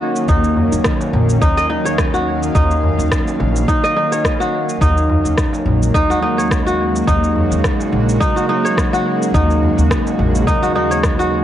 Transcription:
0.00 4.77 D#3 medium
0.00 11.43 F#3 medium
0.00 4.77 A#3 medium
0.00 4.77 C#4 medium
0.00 0.28 D#4 medium
0.00 0.24 F#4 medium
0.00 1.34 F#4 medium
0.00 0.74 C#5 medium
0.00 0.37 D#5 medium
0.16 shaker medium
0.28 0.67 D#2 medium
0.28 1.41 D#4 medium
0.28 4.77 F5 medium
0.28 kick loud
0.28 shaker medium
0.44 shaker soft
0.56 darbuka ka medium
0.56 darbuka dum medium
0.72 0.82 D#2 medium
0.72 shaker medium
0.84 kick loud
0.84 cross-stick loud
0.84 shaker medium
1.01 darbuka tek medium
1.01 shaker soft
1.13 1.36 A#1 medium
1.13 darbuka tek medium
1.13 darbuka dum medium
1.29 shaker medium
1.41 2.50 D#2 medium
1.41 1.69 D#4 loud
1.41 kick loud
1.41 shaker soft
1.57 2.64 D#5 medium
1.57 shaker soft
1.70 2.54 D#4 medium
1.70 darbuka tek medium
1.85 3.00 C#5 medium
1.85 shaker medium
1.98 kick loud
1.98 cross-stick loud
1.98 shaker medium
2.14 3.60 F#4 medium
2.14 shaker soft
2.43 darbuka ka soft
2.43 shaker medium
2.55 2.93 D#2 medium
2.55 3.68 D#4 medium
2.55 kick loud
2.55 shaker medium
2.71 shaker soft
2.83 darbuka ka medium
2.83 darbuka dum medium
2.99 3.09 D#2 medium
2.99 shaker medium
3.12 kick loud
3.12 cross-stick loud
3.12 shaker medium
3.28 darbuka tek medium
3.28 shaker soft
3.40 3.63 A#1 medium
3.40 darbuka tek medium
3.56 shaker medium
3.68 3.96 D#4 medium
3.68 kick loud
3.68 shaker medium
3.84 4.91 D#5 medium
3.84 shaker soft
3.96 4.81 D#4 medium
3.96 darbuka ka soft
4.12 5.27 C#5 medium
4.12 shaker medium
4.25 kick medium
4.25 cross-stick medium
4.25 shaker medium
4.40 5.86 F#4 medium
4.40 shaker soft
4.69 shaker medium
4.81 5.20 D#2 medium
4.81 11.43 C#3 medium
4.81 11.43 G#3 medium
4.81 11.43 A#3 medium
4.81 5.94 D#4 medium
4.81 11.43 F#4 medium
4.81 kick loud
4.81 shaker medium
4.98 shaker soft
5.09 darbuka ka medium
5.09 darbuka dum medium
5.25 5.35 D#2 medium
5.25 shaker medium
5.38 kick loud
5.38 cross-stick medium
5.38 shaker medium
5.53 darbuka tek medium
5.53 shaker soft
5.66 5.89 A#1 medium
5.66 darbuka tek medium
5.66 darbuka dum medium
5.83 shaker medium
5.94 6.22 D#4 loud
5.94 kick medium
5.94 shaker soft
6.10 6.66 F#4 medium
6.10 shaker soft
6.22 7.07 D#4 medium
6.22 darbuka tek medium
6.38 7.53 C#5 medium
6.38 shaker medium
6.51 kick loud
6.51 cross-stick medium
6.51 shaker medium
6.66 8.13 F#4 medium
6.66 shaker soft
6.95 darbuka ka soft
6.95 shaker medium
7.07 7.46 D#2 loud
7.07 8.20 D#4 medium
7.07 kick medium
7.07 shaker medium
7.24 shaker soft
7.36 darbuka ka medium
7.36 darbuka dum medium
7.51 7.61 D#2 medium
7.51 shaker medium
7.64 kick medium
7.64 cross-stick medium
7.64 shaker medium
7.80 darbuka tek medium
7.80 shaker soft
7.92 8.15 A#1 medium
7.92 darbuka tek medium
8.09 shaker medium
8.20 8.49 D#4 loud
8.20 kick medium
8.20 shaker soft
8.36 8.93 F#4 medium
8.36 shaker soft
8.49 9.34 D#4 medium
8.49 darbuka ka soft
8.65 9.79 C#5 medium
8.65 shaker medium
8.77 kick medium
8.77 cross-stick medium
8.77 shaker medium
8.93 10.39 F#4 medium
8.93 shaker soft
9.22 shaker medium
9.34 9.73 D#2 loud
9.34 10.47 D#4 medium
9.34 kick loud
9.34 shaker soft
9.50 shaker soft
9.62 darbuka ka medium
9.62 darbuka dum medium
9.78 9.88 D#2 medium
9.78 shaker medium
9.91 kick medium
9.91 cross-stick loud
9.91 shaker soft
10.07 darbuka tek medium
10.07 shaker soft
10.19 10.42 A#1 medium
10.19 darbuka tek medium
10.19 darbuka dum medium
10.35 shaker medium
10.47 11.43 D#2 medium
10.47 10.75 D#4 medium
10.47 kick medium
10.47 shaker soft
10.62 11.19 F#4 medium
10.62 shaker soft
10.75 11.43 D#4 medium
10.75 darbuka tek medium
10.91 11.43 C#5 medium
10.91 shaker medium
11.03 kick loud
11.03 cross-stick medium
11.03 shaker soft
11.19 11.43 F#4 medium
11.19 shaker soft

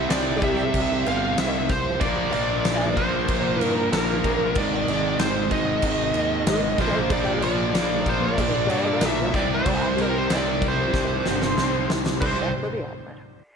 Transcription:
0.00 1.35 C3 loud
0.00 1.36 G3 loud
0.00 1.37 C4 loud
0.10 0.66 C2 medium
0.10 1.03 C3 medium
0.10 1.04 G3 medium
0.10 1.04 C4 medium
0.10 0.43 D5 medium
0.10 snare loud
0.10 crash loud
0.42 1.07 E5 loud
0.42 kick loud
0.42 crash medium
0.74 1.02 C2 loud
0.74 kick medium
0.74 crash medium
1.06 1.34 G1 medium
1.06 1.68 C3 medium
1.06 1.68 G3 medium
1.06 1.67 C4 medium
1.06 1.39 F5 loud
1.06 crash medium
1.38 1.66 C2 medium
1.38 1.67 C3 medium
1.38 1.68 G3 medium
1.38 1.69 C4 medium
1.38 1.71 E5 loud
1.38 snare loud
1.38 crash medium
1.69 1.97 C2 loud
1.69 1.99 C5 loud
1.69 kick medium
1.69 snare soft
1.69 crash medium
2.00 2.29 A#1 medium
2.00 2.94 A#2 loud
2.00 2.95 F3 medium
2.00 2.96 A#3 loud
2.00 2.31 D5 loud
2.00 kick loud
2.00 crash medium
2.32 2.62 A#1 medium
2.32 2.98 D5 loud
2.32 crash medium
2.65 2.93 A#1 medium
2.65 snare loud
2.65 crash medium
2.97 3.25 A#1 loud
2.97 3.92 A#2 medium
2.97 3.91 F3 medium
2.97 3.91 A#3 medium
2.97 3.61 C5 loud
2.97 kick medium
2.97 crash medium
3.28 3.56 A#1 loud
3.28 kick medium
3.28 crash medium
3.60 3.88 G2 medium
3.60 3.88 A#4 loud
3.60 crash medium
3.92 4.20 A#1 medium
3.92 4.54 A#2 medium
3.92 4.55 F3 medium
3.92 4.55 A#3 medium
3.92 4.58 A#4 medium
3.92 snare loud
3.92 crash medium
4.24 4.52 A#1 loud
4.24 4.55 A#2 medium
4.24 4.55 F3 medium
4.24 4.54 A#3 medium
4.24 kick medium
4.24 crash medium
4.55 4.84 G#1 loud
4.55 5.49 G#2 medium
4.55 5.50 D#3 loud
4.55 5.50 G#3 loud
4.55 5.16 D5 loud
4.55 kick loud
4.55 crash medium
4.88 5.15 G#1 loud
4.88 crash medium
5.19 5.75 G#1 loud
5.19 5.49 C5 medium
5.19 snare loud
5.19 crash medium
5.51 6.45 G#2 medium
5.51 6.46 D#3 medium
5.51 6.45 G#3 medium
5.51 6.83 D#5 loud
5.51 kick medium
5.51 crash medium
5.82 6.11 G#1 loud
5.82 kick medium
5.82 crash loud
6.14 6.43 D#2 medium
6.14 crash medium
6.46 6.74 G#1 medium
6.46 6.77 G#2 medium
6.46 6.77 D#3 medium
6.46 6.78 G#3 medium
6.46 snare loud
6.46 crash loud
6.78 7.07 A#1 loud
6.78 7.72 A#2 medium
6.78 7.73 F3 medium
6.78 7.73 A#3 loud
6.78 7.13 C5 loud
6.78 kick medium
6.78 snare soft
6.78 crash medium
7.10 7.39 A#1 loud
7.10 7.43 D5 loud
7.10 kick loud
7.10 crash medium
7.41 7.70 A#1 loud
7.41 8.09 D5 loud
7.41 crash medium
7.73 8.02 A#1 medium
7.73 8.68 A#2 medium
7.73 8.68 F3 medium
7.73 8.68 A#3 medium
7.73 snare loud
7.73 crash medium
8.06 8.35 A#1 medium
8.06 8.24 C5 medium
8.06 kick medium
8.06 crash medium
8.25 9.06 D5 loud
8.38 8.66 A#1 loud
8.38 kick medium
8.38 crash medium
8.69 8.98 G2 medium
8.69 9.33 A#2 medium
8.69 9.32 F3 medium
8.69 9.32 A#3 medium
8.69 crash medium
9.01 9.30 B1 medium
9.01 9.32 A#2 medium
9.01 9.33 F3 medium
9.01 snare loud
9.01 crash medium
9.05 9.34 A#3 medium
9.05 9.35 E5 loud
9.33 9.62 C2 loud
9.33 10.27 C3 medium
9.33 10.28 G3 medium
9.33 10.29 C4 loud
9.33 9.51 D5 loud
9.33 kick medium
9.33 snare soft
9.33 crash medium
9.54 10.01 C5 medium
9.66 9.94 C2 loud
9.66 kick loud
9.66 crash medium
9.98 10.26 C2 loud
9.98 10.18 A#4 medium
9.98 crash medium
10.18 10.32 C5 medium
10.29 10.86 C2 medium
10.29 11.24 C3 medium
10.29 11.24 G3 medium
10.29 11.24 C4 medium
10.29 snare loud
10.29 crash medium
10.35 10.65 D5 medium
10.62 kick medium
10.62 crash medium
10.68 11.89 C5 medium
10.94 11.22 C2 loud
10.94 kick medium
10.94 snare medium
11.25 11.54 G1 medium
11.25 11.88 C3 medium
11.25 11.88 G3 medium
11.25 11.88 C4 medium
11.25 snare medium
11.42 snare medium
11.58 11.86 C2 medium
11.58 11.88 C3 medium
11.58 11.90 G3 medium
11.58 snare medium
11.62 11.90 C4 medium
11.90 12.18 C2 medium
11.90 snare loud
12.06 snare loud
12.21 12.52 C2 medium
12.21 12.47 C3 loud
12.21 12.47 G3 loud
12.21 12.48 C4 loud
12.21 12.51 C5 medium
12.21 kick loud
12.21 crash medium

